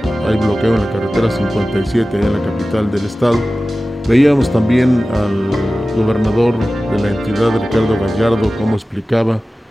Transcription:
<<
  \new Staff \with { instrumentName = "Grand piano" } { \time 6/8 \key bes \major \tempo 4. = 55 <ees g ees' f' c''>4. <g ees' f' c''>4. | <e bes des' e' c''>4. <bes des' e' bes'>4. | <bes ees' f' c''>4. <bes ees' f' a'>4. | <bes, bes d' a' ces'' c''>4. <d aes d' f' bes'>4. | }
  \new Staff \with { instrumentName = "Tonewheel organ" } { \time 6/8 \key bes \major c''2~ c''8 r8 | r2. | r2. | f'4 g'8 g'4 bes'8 | }
  \new Staff \with { instrumentName = "Tonewheel organ" } { \time 6/8 \key bes \major <f g c' f' g'>2~ <f g c' f' g'>8 <f g c'>8 | <e bes des'>8 r2 r8 | <g bes ees'>2. | <bes c' d' a'>4. <aes bes c' d'>4. | }
  \new Staff \with { instrumentName = "Fingered electric bass" } { \clef bass \time 6/8 \key bes \major ees,4. bes,,4. | e,4. g,,4. | f,4. c,4. | bes,,4. d,4. | }
  \new DrumStaff \with { instrumentName = "Drums" } \drummode { \time 6/8 <hh bd>8 hh8 <hh bd ss>8 <hh ss>8 hh8 <hh bd>8 | <hh bd>8 hh8 hh8 <hh ss>8 hh8 <hh bd>8 | <hh bd>8 hh8 <hh bd ss>8 <hh ss>8 hh8 <hh bd>8 | <hh bd>8 hh8 hh8 <hh ss>8 hh8 <hh bd>8 | }
>>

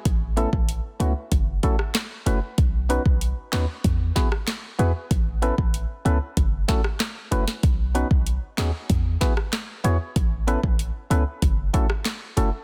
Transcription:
<<
  \new Staff \with { instrumentName = "Synth stab" } { \time 4/4 \key e \major \tempo 4 = 95 r8 <a b cis' e' a'>8 r8 <a b cis' e' fis'>8 r8 <a cis' e' fis' a'>8 r8 <a cis' e' fis' b'>8 | r8 <b cis' dis' fis' b'>8 r8 <b cis' dis' fis' b'>8 r8 <b e' fis' gis' b'>8 r8 <b e' fis' gis' b'>8 | r8 <b cis' e' a' b'>8 r8 <b cis' e' a' b'>8 r8 <a cis' e' fis' a'>8 r8 <a cis' e' fis' b'>8 | r8 <b cis' dis' fis' b'>8 r8 <b cis' dis' fis' gis'>8 r8 <b e' fis' gis' b'>8 r8 <b e' fis' gis' cis''>8 |
r8 <b cis' e' a' b'>8 r8 <b cis' e' a' b'>8 r8 <a cis' e' fis' a'>8 r8 <a cis' e' fis' a'>8 | }
  \new Staff \with { instrumentName = "808-style bass" } { \clef bass \time 4/4 \key e \major a,,8. a,,8 r16 cis,16 r16 fis,,8 r4 fis,,16 r16 | b,,8. b,,8 r16 dis,16 r16 e,8 r4 e,16 r16 | a,,8. a,,8 r16 cis,16 r16 fis,,8 r4 fis,,16 r16 | b,,8. b,,8 r16 dis,16 r16 e,8 r4 e,16 r16 |
a,,8. a,,8 r16 cis,16 r16 fis,,8 r4 fis,,16 r16 | }
  \new DrumStaff \with { instrumentName = "Drums" } \drummode { \time 4/4 <hh bd>8 hh16 bd16 hh8 hh8 <hh bd>8 <hh bd>16 ss16 <hc hh sn>8 hh8 | <hh bd>8 hh16 bd16 hh8 <hc hh sn>8 <hh bd>8 <hh bd sn>16 ss16 <hc hh sn>8 hh8 | <hh bd>8 hh16 bd16 hh8 hh8 <hh bd>8 <hh bd sn>16 ss16 <hc hh sn>8 hh16 sn16 | <hh bd>8 hh16 bd16 hh8 <hc hh sn>8 <hh bd>8 <hh bd sn>16 ss16 <hc hh sn>8 hh8 |
<hh bd>8 hh16 bd16 hh8 hh8 <hh bd>8 <hh bd>16 ss16 <hc hh sn>8 hh8 | }
>>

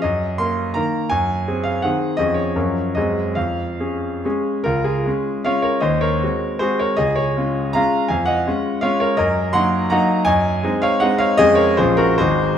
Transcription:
\new Staff \with { instrumentName = "Grand piano" } { \time 3/4 \key des \major \tempo 4 = 160 << { ees''4 c'''4 bes''4 | aes''4. f''8 ges''4 | ees''8 des''4. ees''4 | f''2~ f''8 r8 |
<f' bes'>8 <f' aes'>4. <des'' f''>8 <bes' des''>8 | <c'' ees''>8 <bes' des''>4. <aes' c''>8 <bes' des''>8 | <aes' ees''>8 <aes' des''>4. <f'' bes''>4 | <f'' aes''>8 <ees'' ges''>4. <des'' f''>8 <bes' des''>8 |
<bes' ees''>4 <ges'' c'''>4 <ges'' bes''>4 | <ees'' aes''>4. <des'' f''>8 <ees'' ges''>8 <des'' f''>8 | <aes' ees''>8 <bes' des''>8 <aes' c''>8 <ges' bes'>8 <aes' c''>4 | } \\ { ges,4 <bes bes'>4 <ees bes bes'>4 | ges,4 <c' aes'>4 <ees c' aes'>4 | <f, f des' aes'>4 <ges, f des' bes'>4 <ges, aes c' aes'>4 | f,4 <des' aes'>4 <aes des' aes'>4 |
des,4 <aes des' f'>4 <aes des' f'>4 | ees,4 <aes c' ges'>4 <aes c' ges'>4 | des,4 <aes des' f'>4 <aes des' f'>4 | f,4 <aes des' f'>4 <aes des' f'>4 |
ges,4 <ges bes ees'>4 <ges bes ees'>4 | ges,4 <aes c' ees'>4 <aes c' ees'>4 | <f, aes des' f'>4 <bes,, f des' f'>4 <aes,, aes ees' ges'>4 | } >> }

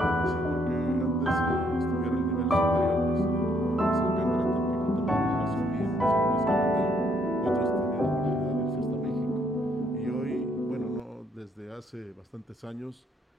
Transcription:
<<
  \new Staff \with { instrumentName = "Grand piano" } { \time 6/8 \key e \minor \tempo 4. = 45 <fis'' b'' d''' fis'''>4. <g'' c''' e''' g'''>4. | <d'' g'' b'' d'''>4. <e'' a'' c''' e'''>8 r4 | <cis'' fis'' a'' cis'''>4 <b' e'' g'' b''>8 <a' d'' fis'' a''>4 <fis' b' d'' fis''>8 | <g' c'' e'' g''>4. r4. | }
  \new Staff \with { instrumentName = "Grand piano" } { \time 6/8 \key e \minor e,16 fis'16 d'16 b16 c'16 b16 e,16 fis'16 c'16 b16 c'16 b16 | e,16 fis'16 b16 g16 a16 b16 g16 fis16 b16 fis'16 b16 g16 | a,,16 e'16 b16 g16 a16 b16 g16 fis16 b16 e'16 b16 g16 | g,,16 fis'16 b16 a16 b16 a16 b16 a16 b16 fis'16 b16 a16 | }
>>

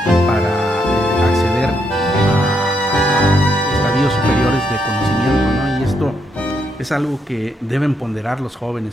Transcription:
<<
  \new Staff \with { instrumentName = "Violin" } { \time 4/4 \key c \minor \tempo 4 = 115 a''1 | b''1 | bes''2. r4 | g''8 r2. r8 | }
  \new Staff \with { instrumentName = "Bandoneon" } { \time 4/4 \key c \minor << { a''8 f''2~ f''8 f''8 g''8~ | g''8 b''4 aes''8. g''16 g''4.~ | g''2. r4 | ees''8 r2. r8 | } \\ { <c'' f''>8 <a' c''>2~ <a' c''>8 r8 <b' d''>8~ | <b' d''>8 <d'' g''>4 <b' d''>4 <b' d''>4.~ | <b' d''>2. r4 | r1 | } >> }
  \new Staff \with { instrumentName = "String section" } { \time 4/4 \key c \minor <a c' f'>8 r4 <a c' f'>8 <a c' f'>8 r8 <a c' f'>8 r8 | <g b d'>8 r4 <g b d'>8 <g b d'>8 r8 <g b d'>8 r8 | <g c' ees'>8 r4 <g c' ees'>8 <g c' ees'>8 r8 <g b f'>8 r8 | <g c' ees'>8 r2. r8 | }
  \new Staff \with { instrumentName = "Grand piano" } { \clef bass \time 4/4 \key c \minor <f, c f a f'>8 r4 <c, c f a f'>8 <f, c f a f'>8 r8 <c, c f a f'>8 r32 e,32 f,32 fis,32 | <g,, g, d g b g'>8 r4 <d, d g b g'>8 <g,, g, d g b g'>8 r8 <d, d g b g'>8 r32 a,,32 bes,,32 b,,32 | <c, c ees g c' g'>8 r4 <g,, g, ees g c' g'>8 <c, c ees g c' g'>8 r8 <g,, g, d g b f'>8 r8 | <c, g c' ees'>8 r2. r8 | }
  \new Staff \with { instrumentName = "Double bass" } { \clef bass \time 4/4 \key c \minor f,8 r4 c,8 f,8 r8 c,8 f,,8 | g,,8 r4 d,8 g,,8 r8 d,8 bes,,8 | c,8 r4 g,,8 c,8 r8 g,,8 r8 | c,8 r2. r8 | }
>>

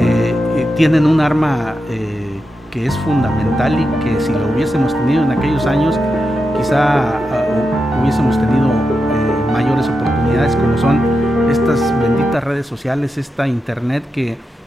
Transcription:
<<
  \new Staff \with { instrumentName = "Flute" } { \time 3/4 \key bes \major \tempo 4 = 75 c''4 bes'4 r4 | \key g \minor r2. | r2. | r2. |
r2. | }
  \new Staff \with { instrumentName = "Grand piano" } { \time 3/4 \key bes \major r2. | \key g \minor bes''16 g''16 bes''16 g''16 bes''16 d''16 bes'16 d''16 bes'16 g''16 bes''16 g''16 | a''16 ees''16 a''16 ees''16 a''16 ees''16 a'16 ees''16 a'16 a''16 ees''16 a''16 | a''16 fis''16 a''16 fis''16 a''16 d''16 a'16 d''16 a'16 fis''16 a''16 fis''16 |
g''16 bes'16 g''16 bes'16 g''16 bes'16 g'16 bes'16 g'16 g''16 bes'16 g''16 | }
  \new Staff \with { instrumentName = "Grand piano" } { \time 3/4 \key bes \major <bes,, bes d' f'>2. | \key g \minor \tuplet 3/2 { g,,8 d,8 bes8 d'4 d'8~ d'8 d'8 bes8 } | \tuplet 3/2 { c,8 c8 a8 ees'4 ees'8~ ees'8 ees'8 a8 } | \tuplet 3/2 { d,8 a,8 a8 d'4 d'8~ d'8 d'8 a8 } |
\tuplet 3/2 { ees,8 bes,8 g8 bes4 bes8~ bes8 bes8 g8 } | }
>>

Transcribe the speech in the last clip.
tienen un arma que es fundamental y que si lo hubiésemos tenido en aquellos años, quizá ah, hubiésemos tenido eh, mayores oportunidades como son estas benditas redes sociales, esta internet que eh,